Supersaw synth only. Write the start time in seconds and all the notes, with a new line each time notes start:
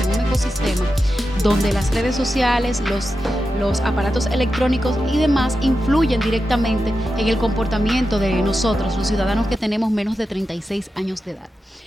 Already playing: E3 A3 C4 G4 C5
0.35 E3 B3 G4
1.50 E3 B3 D4 G4 E5
1.60 E3 B3 D4 G4 A4
2.02 C4 G4 A4 D5 F5
3.28 C4 G4 A4 D5 F5
3.70 C4 G4 A4 D5 E5
4.86 C4 G4 A4 D5 A5
4.96 C4 G4 A4 D5 E5
5.38 A3 E4 G4 C5 E5
6.64 A3 E4 G4 C5 E5
7.06 B3 E4 G4 D5 E5
8.32 B3 E4 G4 D5 A5
8.43 B3 E4 G4 D5 E5
8.74 C4 G4 A4 D5 F5